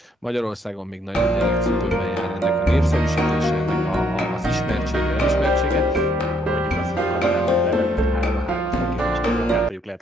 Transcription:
1.15 upright bass A#1, steel-string acoustic guitar F3 A#3 D4 F4, kalimba D5, high bongo, claves
1.40 grand piano F3 F4 A#4, steel-string acoustic guitar A#3 D4 F4, kalimba C5, high bongo
1.66 steel-string acoustic guitar F3 A#3 D4 F4, high bongo
1.91 upright bass F2, grand piano F3 F4 A#4, kalimba A#4, high bongo, claves
2.16 kalimba A#4, muted steel-string acoustic guitar stroke, high bongo
2.42 grand piano F3 F4 A#4, kalimba D5, high bongo
2.66 upright bass D#2, steel-string acoustic guitar F3 A#3 D4 F4, high bongo, low bongo, claves
2.92 grand piano D#3 D#4 D#5, steel-string acoustic guitar A#3 D4 F4
3.17 steel-string acoustic guitar D#3 A#3 D#4 F#4, grand piano D#3 D#4 D#5, kalimba F#5, high bongo, claves
3.42 steel-string acoustic guitar A#3 D#4 F#4, kalimba F5, high bongo
3.68 steel-string acoustic guitar D#3 A#3 D#4 F#4, grand piano F#3 F#4 A#4, high bongo
3.93 upright bass A#1, grand piano F#3 F#4 A#4, kalimba D#5, high bongo
4.18 kalimba D#5, muted steel-string acoustic guitar stroke, high bongo, claves
4.44 upright bass A#1, grand piano D#3 D#4 D#5, kalimba F#5, high bongo
4.68 upright bass C2, steel-string acoustic guitar D#3 A#3 D#4 F#4, high bongo, low bongo
4.94 grand piano D#3 D#4 D#5, steel-string acoustic guitar A#3 D#4 F#4
5.19 steel-string acoustic guitar C3 D#3 G3 C4 G4, kalimba D5, high bongo, claves
5.44 steel-string acoustic guitar D#3 G3 C4 G4, grand piano G3 G4 C5, kalimba C5, high bongo
5.69 steel-string acoustic guitar D#3 G3 C4 G4, kalimba C5, high bongo
5.95 upright bass D#2, grand piano G3 G4 C5, kalimba G4, high bongo, claves
6.20 muted steel-string acoustic guitar stroke, high bongo
6.46 grand piano G3 G4 C5, high bongo
6.70 upright bass F2, steel-string acoustic guitar D#3 G3 C4 G4, high bongo, low bongo, claves
6.97 steel-string acoustic guitar D#3 G3 C4 G4, grand piano F3 F4 F5
7.21 steel-string acoustic guitar C3 F3 A3 C4 F4, grand piano F3 F4 F5, kalimba D5, high bongo, claves
7.47 steel-string acoustic guitar F3 A3 C4 F4, kalimba C5, high bongo
7.72 steel-string acoustic guitar F3 A3 C4 F4, grand piano A3 A4 C5, high bongo
7.97 upright bass C2, grand piano A3 A4 C5, kalimba A4, high bongo
8.23 muted steel-string acoustic guitar stroke, high bongo, claves
8.48 upright bass C2, grand piano F3 F4 F5, high bongo
8.72 upright bass A#1, steel-string acoustic guitar F3 A3 C4 F4, high bongo, low bongo
8.98 grand piano D3 D4 D5, steel-string acoustic guitar F3 A3 C4 F4
9.24 steel-string acoustic guitar F3 A#3 D4 F4, kalimba A#4, high bongo, claves
9.49 grand piano F3 F4 A#4, steel-string acoustic guitar A#3 D4 F4, kalimba D5, high bongo

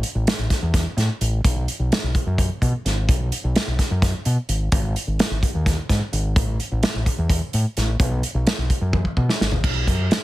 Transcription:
0.03 closed hi-hat
0.15 fingered electric bass A1
0.27 snare, closed hi-hat
0.39 fingered electric bass A1
0.50 kick, snare, closed hi-hat
0.63 fingered electric bass E2
0.74 kick, snare, closed hi-hat
0.97 fingered electric bass A2, snare, closed hi-hat
1.21 fingered electric bass A1, closed hi-hat
1.45 fingered electric bass B1, kick, closed hi-hat
1.68 closed hi-hat
1.80 fingered electric bass B1
1.92 snare, closed hi-hat
2.04 fingered electric bass B1
2.15 kick, closed hi-hat
2.27 fingered electric bass F#2
2.38 kick, closed hi-hat
2.62 fingered electric bass B2, kick, closed hi-hat
2.85 fingered electric bass G#1, snare, closed hi-hat
3.09 fingered electric bass B1, kick, closed hi-hat
3.32 closed hi-hat
3.44 fingered electric bass B1
3.56 snare, closed hi-hat
3.67 fingered electric bass B1
3.79 kick, snare, closed hi-hat
3.91 fingered electric bass F#2
4.02 kick, snare, closed hi-hat
4.25 fingered electric bass B2, closed hi-hat
4.49 fingered electric bass G#1, closed hi-hat
4.72 fingered electric bass G#1, kick, closed hi-hat
4.96 closed hi-hat
5.07 fingered electric bass G#1
5.19 snare, closed hi-hat
5.31 fingered electric bass G#1
5.43 kick, closed hi-hat
5.55 fingered electric bass D#2
5.66 kick, snare, closed hi-hat
5.89 fingered electric bass G#2, kick, snare, closed hi-hat
6.13 fingered electric bass G#1, closed hi-hat
6.36 fingered electric bass A1, kick, closed hi-hat
6.60 closed hi-hat
6.72 fingered electric bass A1
6.83 snare, closed hi-hat
6.95 fingered electric bass A1
7.06 kick, closed hi-hat
7.19 fingered electric bass E2
7.30 kick, closed hi-hat
7.53 fingered electric bass A2, closed hi-hat
7.77 fingered electric bass A1, snare, closed hi-hat
8.00 fingered electric bass B1, kick, closed hi-hat
8.23 closed hi-hat
8.35 fingered electric bass B1
8.47 snare, closed hi-hat
8.58 fingered electric bass B1
8.70 kick, closed hi-hat
8.82 fingered electric bass F#2
8.93 kick, high tom
9.05 kick
9.17 fingered electric bass B2, kick
9.29 snare
9.41 fingered electric bass G#1, snare
9.52 floor tom
9.64 fingered electric bass B1, kick, crash
9.87 fingered electric bass F#2, kick, closed hi-hat
10.11 snare, closed hi-hat

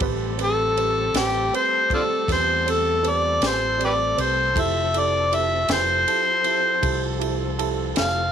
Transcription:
Already playing: horn section C4 G4 A4
0.00 fretless electric bass A1, tonewheel organ G3 A3 C4, upright piano C4 G4 B4, kick, ride
0.37 upright piano C4 G4 B4, ride
0.43 harmonica A4
0.77 upright piano C4 G4 B4, ride
1.14 fretless electric bass A1, upright piano C4 G4 B4, snare, ride
1.18 harmonica G4
1.54 upright piano C4 G4 B4, harmonica C5, ride
1.90 upright piano C4 G4 D5, harmonica D4 F4 A4, kick, ride
2.28 fretless electric bass E2, upright piano C4 G4 B4, kick, snare, ride
2.32 harmonica C5
2.65 upright piano C4 G4 C5, ride
2.70 harmonica A4
3.03 upright piano C4 G4 B4, ride
3.09 harmonica D5
3.41 fretless electric bass A1, upright piano C4 G4 B4, snare, ride
3.47 harmonica C5
3.78 upright piano C4 G4 D5, ride
3.85 harmonica G4 B4 D5
4.17 fretless electric bass C2, upright piano C4 G4 B4, harmonica C5, ride
4.54 fretless electric bass F1, tonewheel organ F3 C4 A4, horn section C4 F4, upright piano E4 G4 A4, kick, ride
4.60 harmonica E5
4.94 upright piano E4 G4 A4, ride
4.99 harmonica D5
5.31 upright piano E4 G4 A4, ride
5.35 harmonica E5
5.69 fretless electric bass F1, upright piano E4 G4 B4, snare, ride
5.73 harmonica C5
6.07 upright piano E4 G4 A4, ride
6.44 upright piano E4 G4 A4, ride
6.81 fretless electric bass C2, upright piano E4 G4 A4, kick, ride
7.19 upright piano E4 G4 A4, ride
7.58 upright piano E4 G4 A4, ride
7.94 fretless electric bass F1, upright piano E4 G4 A4, snare, ride
7.99 harmonica F5

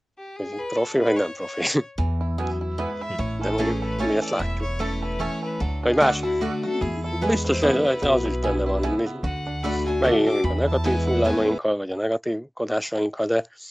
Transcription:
0.18 fiddle G4
0.36 fiddle G#4
0.59 fiddle B4
0.77 fiddle A4
0.99 fiddle B4
1.16 fiddle C#5
1.39 fiddle C#5
1.98 steel-string acoustic guitar E2, upright bass E2, five-string banjo E3
2.21 five-string banjo E4
2.38 steel-string acoustic guitar F#2, mandolin B3 E4 B4 G#5, five-string banjo E4
2.61 five-string banjo E4
2.78 steel-string acoustic guitar G#2, mandolin B3 E4 B4 G#5, five-string banjo E4, fiddle B4
3.01 five-string banjo E4, fiddle E5
3.18 upright bass A1, steel-string acoustic guitar A2, five-string banjo E4, fiddle C#5
3.41 five-string banjo C#4, fiddle A4
3.58 steel-string acoustic guitar E3 A3 C#4 E4, mandolin A3 E4 C#5 A5, five-string banjo A3, fiddle G#4
3.82 five-string banjo A4, fiddle B4
3.99 steel-string acoustic guitar E3 A3 C#4 E4, mandolin A3 E4 C#5 A5, five-string banjo C#4, fiddle C#5
4.22 five-string banjo A4, fiddle D5
4.39 upright bass E1, steel-string acoustic guitar E2, five-string banjo E4, fiddle E5
4.62 fiddle C#5
4.79 steel-string acoustic guitar E3 A3 C#4 E4, mandolin A3 E4 C#5 A5, five-string banjo A3, fiddle A4
5.02 five-string banjo A4, fiddle B4
5.19 steel-string acoustic guitar E3 A3 C#4 E4, mandolin A3 E4 C#5 A5, five-string banjo C#4, fiddle C#5
5.43 five-string banjo A4, fiddle B4
5.60 upright bass D2, steel-string acoustic guitar D3, five-string banjo F#3, fiddle A4
5.83 five-string banjo D4, fiddle G#4
6.00 steel-string acoustic guitar D3 A3 D4 F#4, mandolin A3 F#4 D5 F#5, five-string banjo F#4, fiddle F#4
6.23 steel-string acoustic guitar D4 F#4, fiddle E4, five-string banjo A4
6.41 steel-string acoustic guitar D3 A3 D4 F#4, mandolin A3 F#4 D5 F#5, five-string banjo D4, fiddle F#4
6.63 steel-string acoustic guitar D4 F#4, five-string banjo F#4, fiddle A4
6.81 upright bass E2, steel-string acoustic guitar E2, five-string banjo E4, fiddle G#4
7.04 five-string banjo E4, fiddle A4
7.21 steel-string acoustic guitar E3 G#3 B3 E4, mandolin B3 E4 B4 G#5, five-string banjo B3, fiddle B4
7.45 five-string banjo E4, fiddle C5
7.62 steel-string acoustic guitar E3 G#3 B3 E4, mandolin B3 E4 B4 G#5, five-string banjo E4, fiddle B4
7.85 steel-string acoustic guitar B3 E4, five-string banjo E4
8.02 upright bass B1, steel-string acoustic guitar B2, five-string banjo B3
8.26 five-string banjo E4
8.43 steel-string acoustic guitar B2, mandolin B3 E4 B4 G#5, five-string banjo E4
8.66 five-string banjo E4
8.83 steel-string acoustic guitar C#3, mandolin B3 E4 B4 G#5, five-string banjo E4
9.06 five-string banjo B3
9.23 upright bass D2, steel-string acoustic guitar D3, five-string banjo F#4, fiddle F#5
9.47 five-string banjo D4
9.63 steel-string acoustic guitar D3 A3 D4 F#4, mandolin A3 F#4 D5 F#5, five-string banjo A3, fiddle B5
9.86 steel-string acoustic guitar D4 F#4, five-string banjo A4, fiddle G#5
10.04 steel-string acoustic guitar D3 A3 D4 F#4, mandolin A3 F#4 D5 F#5, five-string banjo D4, fiddle A5
10.26 steel-string acoustic guitar D4 F#4, five-string banjo A4, fiddle D6
10.44 steel-string acoustic guitar E2, upright bass E2, five-string banjo E3, fiddle B5
10.67 five-string banjo E4, fiddle A5
10.84 steel-string acoustic guitar E3 G#3 B3 E4, mandolin B3 E4 B4 G#5, five-string banjo E4, fiddle G#5
11.07 five-string banjo E4, fiddle F#5
11.24 steel-string acoustic guitar E3 G#3 B3 E4, mandolin B3 E4 B4 G#5, five-string banjo E4, fiddle G#5
11.48 five-string banjo E4

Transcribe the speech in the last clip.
hogy profi vagy nem profi. Hm. De mondjuk mi ezt látjuk. Vagy más, biztos az is benne van, mi megint jövünk a negatív hullámainkkal, vagy a negatív kodásainkkal, de